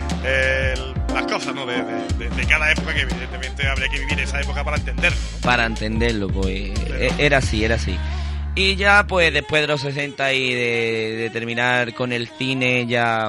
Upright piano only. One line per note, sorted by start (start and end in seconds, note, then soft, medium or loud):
0.00 1.09 C4 medium
0.00 1.11 D4 medium
0.00 1.13 F4 medium
1.09 1.72 C4 medium
1.09 1.73 D4 medium
1.13 1.75 F4 medium
1.76 2.06 C4 medium
1.76 2.07 D4 medium
1.80 2.08 F4 medium